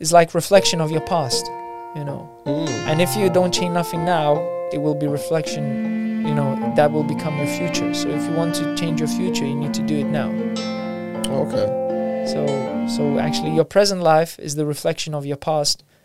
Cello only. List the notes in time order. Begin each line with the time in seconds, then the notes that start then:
5.49 A3
6.64 A#3
7.17 C4
7.74 D4
8.11 D4
8.88 A#3
9.64 A3
11.92 A3
12.69 A#3
13.46 A#3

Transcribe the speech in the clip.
it's like reflection of your past, you know. Mm. And if you don't change nothing now, it will be reflection, you know, that will become your future. So if you want to change your future, you need to do it now. Okay. So so actually your present life is the reflection of your past